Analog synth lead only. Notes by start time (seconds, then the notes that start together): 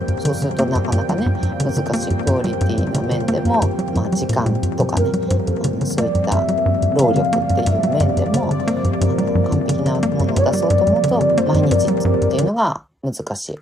4.97 A#4
5.28 C5
5.37 A#4
5.46 A4
5.55 A#4
5.98 D5
6.31 E5
6.99 F5
7.67 E5
8.00 D5
8.35 C5
9.02 A#4
10.36 D5
11.38 C5
11.71 A#4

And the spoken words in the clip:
そうするとなかなかね、難しいクオリティの面でも、まあ時間とかね、あの、そういった労力っていう面でも、あの、完璧なものを出そうと思うと、毎日っていうのが難しい。